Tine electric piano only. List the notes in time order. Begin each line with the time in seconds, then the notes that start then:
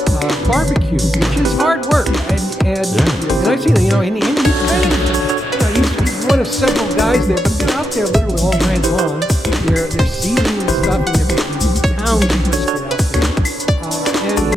0.21 D4 F#4 A4 D5
1.45 C4 E4 G4 B4
1.60 C4 E4 G4 B4
2.06 C4 E4 G4 B4
3.29 C4 E4 G4 C5
3.45 C4 E4 G4 B4
3.91 C4 E4 G4 C5
4.45 D4 F#4 A4 C#5
5.14 D4 F#4 A4 C#5
5.29 D4 F#4 A4 C#5
5.75 D4 F#4 A4 C#5
6.99 D4 F#4 A4 D5
7.14 D4 F#4 A4 C#5
7.60 D4 F#4 A4 D5
8.84 E4 G4 B4 C5
8.98 E4 G4 B4 C5
9.45 E4 G4 B4 C5
10.68 E4 G4 B4 C5
10.83 E4 G4 B4 C5
11.29 E4 G4 B4 C5
12.53 D4 F#4 A4 C#5
12.68 D4 F#4 A4 C#5
13.14 D4 F#4 A4 C#5
14.37 D4 F#4 A4 D5